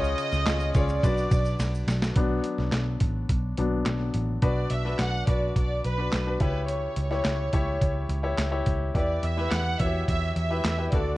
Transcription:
Already playing: C#2 C#3 C#4 F4 G#4 C#5 D#5
0.04 shaker
0.18 ride, shaker
0.32 C#2, snare, shaker
0.47 C#2 C#4 F4 G#4 C#5, snare, clap, ride, shaker
0.60 shaker
0.75 C#2 C#4 F4 G#4 C#5 D5, kick, ride, shaker
0.89 ride, shaker
1.03 B1 B2 D4 F#4 B4 D5, kick, ride, shaker
1.18 shaker
1.31 B1, kick, ride, shaker
1.45 shaker
1.59 B1, snare, ride, shaker
1.75 shaker
1.87 B1, snare, ride, shaker
2.02 snare, ride, shaker
2.16 B1 F#3 B3 D4, kick, closed hi-hat
2.44 closed hi-hat
2.59 B1, snare
2.73 B1, snare, clap, closed hi-hat
3.01 A1, kick, closed hi-hat
3.29 B1, kick, closed hi-hat
3.58 B1 F#3 B3 D4, closed hi-hat
3.86 B1, snare, clap, closed hi-hat
4.14 A1, closed hi-hat
4.42 B1 B2 D4 F#4 B4 D5, kick, closed hi-hat
4.70 B1 E5, closed hi-hat
4.85 D4 F#4 B4, snare
4.99 B1 F#5, snare, clap, closed hi-hat
5.27 B1 D4 F#4 B4 D5, kick, closed hi-hat
5.56 B1 D5, kick, closed hi-hat
5.84 B1 B4, closed hi-hat
5.97 D4 F#4 B4
6.12 B1, snare, clap, closed hi-hat
6.26 D4 F#4 B4
6.40 C#2 C#3 E4 G4 B4 C#5, kick, closed hi-hat
6.68 C#5, closed hi-hat
6.96 C#2, closed hi-hat
7.11 E4 G4 C#5, snare
7.25 C#2, snare, clap, closed hi-hat
7.53 C#2 E4 G4 C#5, kick, closed hi-hat
7.82 C#2, kick, closed hi-hat
8.09 C#2, closed hi-hat
8.24 E4 G4 C#5
8.38 C#2, snare, clap, closed hi-hat
8.52 E4 G4 C#5
8.66 C#2, kick, closed hi-hat
8.95 E2 E3 E4 G4 B4 D5, kick, closed hi-hat
9.23 E2 E5, closed hi-hat
9.37 E4 G4 B4, snare
9.51 E2 F#5, snare, clap, closed hi-hat
9.79 E2 E4 F#4 C#5 E5, kick, closed hi-hat
9.86 G4
10.08 E2 E5, kick, closed hi-hat
10.36 E2 E5, closed hi-hat
10.51 E4 G4 B4
10.64 E2, snare, clap, closed hi-hat
10.78 E4 G4 B4
10.92 D2 D3 D4 F#4 A4 D5, kick, closed hi-hat

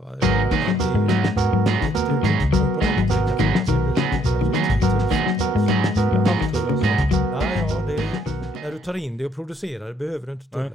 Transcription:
0.22 G#1 F#3 B3 D#4 F#4 G#4 A#4, muted clean electric guitar stroke, kick, closed hi-hat, shekere
0.51 D#3 F#3 B3 D#4 G#4, kick, closed hi-hat, high conga, shekere
0.67 F#3, snare
0.79 B3 F#4 A#4, closed hi-hat, low conga, shekere
0.94 G#2 G#3
1.08 F#3 B3 D#4, snare, closed hi-hat, high conga, low conga, shekere
1.24 G#3, snare, closed hi-hat
1.36 G#2 B3 F#4 A#4, closed hi-hat, shekere
1.52 G#2 F#3
1.66 F#3 B3 D#4 G#4, snare, closed hi-hat, high conga, shekere
1.81 D#3, kick, snare, closed hi-hat
1.94 B3 F#4 A#4, closed hi-hat, high conga, shekere
2.10 C#3, high conga
2.23 G#2 D#3 F#3 B3 D#4 G#4, closed hi-hat, high conga, low conga, shekere
2.40 C#2, kick, closed hi-hat
2.52 F#3 B3 F#4 A#4, kick, closed hi-hat, shekere
2.80 F#3 G#3 B3 D#4 G#4, kick, snare, closed hi-hat, high conga, shekere
2.96 G#1 F#3, closed hi-hat
3.10 B3 F#4 A#4, snare, closed hi-hat, shekere
3.26 snare
3.39 G#1 D#3 F#3 B3 D#4 G#4, closed hi-hat, high conga, low conga, shekere
3.55 F#3, snare
3.67 B1 D#3 B3 F#4 A#4, closed hi-hat, shekere
3.96 C#3 F#3 B3 D#4 G#4, snare, closed hi-hat, high conga, shekere
4.12 C#3, kick, snare, closed hi-hat
4.24 B1 B3 F#4 A#4, closed hi-hat, shekere
4.41 D#3, high conga
4.53 D#3 F#3 B3 D#4 G#4, closed hi-hat, high conga, low conga, shekere
4.69 G#1, kick, closed hi-hat
4.82 G#1 F#3 B3 F#4 A#4, kick, closed hi-hat, shekere
4.99 snare
5.10 D#3 F#3 B3 D#4 G#4, kick, closed hi-hat, high conga, shekere
5.26 F#3, snare
5.39 B3 F#4 A#4, closed hi-hat, low conga, shekere
5.55 G#2 G#3
5.68 F#3 B3 D#4 G#4, closed hi-hat, high conga, low conga, shekere
5.84 G#3, snare, closed hi-hat
5.95 G#2 B3 F#4 A#4, closed hi-hat, shekere
6.12 G#2 F#3
6.25 F#3 B3 D#4 G#4, snare, closed hi-hat, high conga, shekere
6.41 D#3, kick, closed hi-hat
6.54 B3 F#4 A#4, closed hi-hat, shekere
6.69 C#3, high conga
6.82 G#2 F#3 B3 D#4 G#4, muted clean electric guitar stroke, closed hi-hat, low conga, shekere
6.98 C#2, kick, closed hi-hat
7.11 F#3 B3 F#4 A#4, kick, closed hi-hat, shekere
7.40 F#3 G#3 B3 D#4 G#4, kick, closed hi-hat, high conga, shekere
7.55 G#1 F#3, snare, closed hi-hat
7.68 B3 F#4 A#4, closed hi-hat, shekere
7.97 G#1 D#3 F#3 B3 D#4 G#4 G#5, open hi-hat, high conga, low conga, shekere
8.13 F#3, snare
8.26 B1 D#3 B3 F#4 A#4 F#5, snare, shekere
8.42 snare
8.54 C#3 F#3 B3 D#4 G#4 D#5, high conga, shekere
8.70 C#3 B3 D#4 G#4, snare
8.84 B1 B3 F#4 A#4 C#5, snare, shekere
8.99 D#3, high conga
9.12 D#3 F#3 B3 D#4 G#4, snare, high conga, low conga, shekere
9.28 G#1 D#4 G#4, muted clean electric guitar stroke, snare

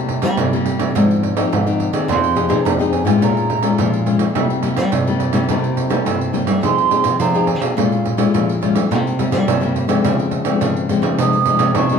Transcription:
Already playing: C3 G3 A#3 E4
0.09 pandeiro
0.22 G3 A#3 E4, pandeiro
0.37 G2 C3, pandeiro
0.53 G3 A#3 E4, pandeiro
0.66 pandeiro
0.80 C3, pandeiro
0.95 G#2 F3 C4 D#4, pandeiro
1.11 pandeiro
1.23 pandeiro
1.36 F3 C4 D#4, pandeiro
1.52 G#2 D#3, pandeiro
1.66 F3 C4 D#4, pandeiro
1.80 pandeiro
1.93 D#3 C4 D#4 G#4, pandeiro
2.08 F2 F3 C6, pandeiro
2.24 pandeiro
2.35 C4 D#4 G#4, pandeiro
2.49 C3 C4 D#4 G#4, pandeiro
2.65 F2 C3 A#5, pandeiro
2.79 C4 D#4 G#4, pandeiro
2.92 G#5, pandeiro
3.05 A2 G#3 C#4 F4 G#5, pandeiro
3.21 A#2 A#5, pandeiro
3.37 pandeiro
3.50 pandeiro
3.63 G#3 C#4 F4, pandeiro
3.78 A#2 F3, pandeiro
3.93 pandeiro
4.06 G#3 C#4 F4, pandeiro
4.19 A#2, pandeiro
4.35 C3 G3 A#3 E4, pandeiro
4.50 pandeiro
4.63 G3 A#3 E4, pandeiro
4.77 G3, pandeiro
4.92 G2 C3, pandeiro
5.07 G3 A#3 E4, pandeiro
5.20 pandeiro
5.33 C3 G3 A#3 E4, pandeiro
5.49 C3 G3 A#3 E4, pandeiro
5.64 pandeiro
5.77 pandeiro
5.90 G3 A#3 E4, pandeiro
6.05 G2 C3, pandeiro
6.21 pandeiro
6.33 G3 A#3 E4, pandeiro
6.47 G3, pandeiro
6.63 F3 C4 D#4 G#4 C6, pandeiro
6.78 pandeiro
6.90 C4 D#4 G#4, pandeiro
7.04 C3, pandeiro
7.20 C3 F3 A#5, pandeiro
7.34 C4 D#4 G#4, pandeiro
7.47 G#5, pandeiro
7.61 B2 F5, pandeiro
7.76 A#2 G#3 C#4 F4 F5, pandeiro
7.92 pandeiro
8.05 pandeiro
8.17 G#3 C#4 F4, pandeiro
8.34 A#2 F3, pandeiro
8.49 pandeiro
8.62 G#3 C#4 F4, pandeiro
8.75 G3, pandeiro
8.91 C3 G3 A#3 E4, pandeiro
9.07 pandeiro
9.19 G3 A#3 E4, pandeiro
9.31 G3 A#3 E4, pandeiro
9.47 G2 C3, pandeiro
9.61 G3 A#3 E4, pandeiro
9.76 pandeiro
9.88 C3 F3 G#3 C4, pandeiro
10.04 C#3, pandeiro
10.19 pandeiro
10.31 pandeiro
10.45 F3 G#3 C4, pandeiro
10.61 G#2 C#3, pandeiro
10.77 pandeiro
10.89 F3 G#3 C4, pandeiro
11.02 C#3, pandeiro
11.18 C3 F3 G#3 D#4 D#6, pandeiro
11.33 pandeiro
11.46 F3 G#3 D#4, pandeiro
11.59 C3, pandeiro
11.75 C3 C#6, pandeiro
11.89 F3 G#3 D#4, pandeiro

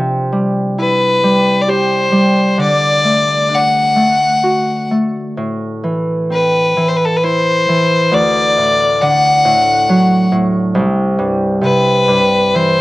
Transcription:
Already playing: C3 D4
0.32 G3
0.78 E4 B4
1.24 G3
1.62 D5
1.68 G4 C5
2.12 G3
2.58 D3
2.62 D5
3.04 A3
3.49 D4
3.55 F#5
3.96 A3
4.43 F#4
4.91 A3
5.37 A2
5.84 E3
6.30 C4 B4
6.77 E3
6.89 C5
6.97 B4
7.05 A4
7.17 B4
7.24 E4 C5
7.69 E3
8.12 D2 D5
8.57 A2
9.02 D3 F#5
9.45 A2
9.89 F#3
10.32 A2
10.75 C2
11.19 G2
11.61 C3 B4
12.08 G2
12.54 E3 C5

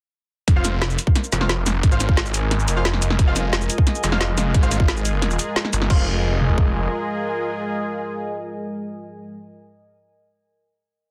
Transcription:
0.48 F1 A#4, kick, closed hi-hat
0.56 F4 C5 F5
0.65 snare, closed hi-hat, shaker
0.82 snare, closed hi-hat
0.90 shaker
0.99 closed hi-hat, shaker
1.04 D#5, kick
1.15 snare, closed hi-hat
1.24 G#5, shaker
1.32 F1, snare, closed hi-hat, shaker
1.41 F4 C5 F5, snare
1.49 snare, closed hi-hat
1.66 F1, snare, closed hi-hat, shaker
1.83 G#1, kick, closed hi-hat
1.92 F4 C5 F5, shaker
2.00 snare, closed hi-hat, shaker
2.09 kick
2.17 snare, closed hi-hat
2.26 shaker
2.34 closed hi-hat, shaker
2.51 snare, closed hi-hat
2.60 shaker
2.68 F1, closed hi-hat, shaker
2.76 F4 C5 F5
2.85 snare, closed hi-hat
2.94 snare
3.02 F1, closed hi-hat, shaker
3.10 snare
3.19 F1 G#3 F4 G#4, kick, closed hi-hat
3.27 F4 C5 F5
3.36 snare, closed hi-hat, shaker
3.53 snare, closed hi-hat
3.61 shaker
3.70 closed hi-hat, shaker
3.78 kick
3.87 snare, closed hi-hat
3.95 shaker
4.04 F1, snare, closed hi-hat, shaker
4.12 F4 C5 F5, snare
4.21 snare, closed hi-hat
4.38 F1, snare, closed hi-hat, shaker
4.54 G#1, kick, closed hi-hat
4.63 F4 C5 F5, shaker
4.71 snare, closed hi-hat, shaker
4.80 kick
4.88 snare, closed hi-hat
4.97 shaker
5.05 closed hi-hat, shaker
5.22 snare, closed hi-hat
5.31 shaker
5.39 closed hi-hat, shaker
5.56 snare, closed hi-hat
5.65 snare
5.73 G1, closed hi-hat, shaker
5.82 snare
5.90 F1 G#3 F4 G#4 A#4 C5 F5, kick, crash
5.95 D#5
6.00 G#5
6.41 mid tom
6.49 floor tom
6.58 kick

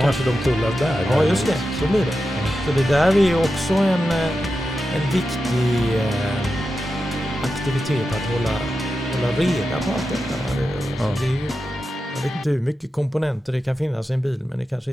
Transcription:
Already playing: G2 D3 G3 A#3 D4 G4 G5
0.12 G1 G2 D3 G3 A#3 D4, ride
0.44 C2 C3 G3 C4 F4 F5, kick, ride
0.48 D#4
0.78 C3 G3 C4, ride
0.82 D#4
1.12 C3 G3 A#3 C4 D#4 A#4, ride
1.45 C3 G3 C4 D#4 C5, snare, ride
1.79 C2, kick, ride
2.12 C3 G3 C4 D#4, ride
2.45 G1 G2 D3 G3 A#3 C4 D4 C5, kick, crash
2.78 G2 D3 G3 A#3 D4 D5, ride
3.11 G2 D3 G3 A#3 C4 D4 C5, ride
3.44 G2 D3 G3 A#3 D4 D5, snare, ride
3.77 ride
4.11 G1 G2 D3 G3 A#3 D4, ride
4.44 C2 C3 G3 C4 D4 D#4 D5, kick, ride
4.78 C3 G3 C4 D#4 D#5, ride
5.11 C3 G3 A#3 C4 D#4 A#4, ride
5.45 C3 G3 C4 D#4, snare, ride
5.78 C2, kick, ride
6.11 C3 G3 C4 D#4, ride
6.43 G1 G2 D3 G3 A#3 C4 D4 C5, kick, ride
6.77 G2 D3 G3 A#3 C4 D4 C5, ride
7.11 G2 D3 G3 A#3 D4, ride
7.38 C5
7.44 G2 D3 G3 A#3 D4 D5, snare, ride
7.79 ride
8.11 G1 G2 D3 G3 A#3 D4 D5, ride
8.45 C2 C3 G3 C4 D#4 D#5, kick, ride
8.79 C3 G3 C4 D#4, ride
9.12 C3 G3 C4 D#4, ride
9.46 C3 G3 C4 D#4, snare
9.79 A1, snare
9.97 snare
10.13 C3 G3 C4 D#4, snare
10.30 snare
10.47 G1 G2 D3 G3 A#3 D4, kick, closed hi-hat
10.81 G2 D3 G3 A#3 D4, closed hi-hat
11.15 G2 D3 G3 A#3 D4 D5, closed hi-hat
11.48 G2 D3 G3 A#3 D4 A#4, snare, closed hi-hat
11.82 G2 D3 G3 A#3 D4, closed hi-hat
11.89 A#4
12.15 G2 D3 G3 A#3 D4, closed hi-hat
12.23 G4

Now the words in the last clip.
kanske de tullas där. Ja, däremot. just det. Så blir det. Ja. Så det där är också en, eh, en viktig eh, aktivitet att hålla, hålla reda på allt detta. Va? Alltså Ja. det är ju, jag vet inte hur mycket komponenter det kan finnas i en bil men det kanske